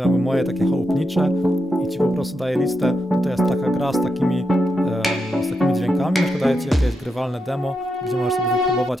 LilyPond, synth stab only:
\new Staff \with { instrumentName = "Synth stab" } { \time 4/4 \key fis \minor \tempo 4 = 108 <fis cis' e' a'>8 <fis cis' e' a'>8 <fis cis' e' a'>8 <fis cis' e' a'>8 <fis cis' e' a'>8 <fis cis' e' a'>8 <fis cis' e' a'>8 <fis b d' a'>8~ | <fis b d' a'>8 <fis b d' fis'>8 <fis b d' a'>8 <fis b d' a'>8 <fis b d' a'>8 <fis b d' a'>8 <fis b d' a'>8 <fis b d' a'>8 | <fis cis' d' a'>8 <fis cis' d' a'>8 <fis cis' d' a'>8 <fis cis' d' e'>8 <fis cis' d' fis'>8 <fis cis' d' a'>8 <fis cis' d' a'>8 <e b cis' gis'>8 | r1 | }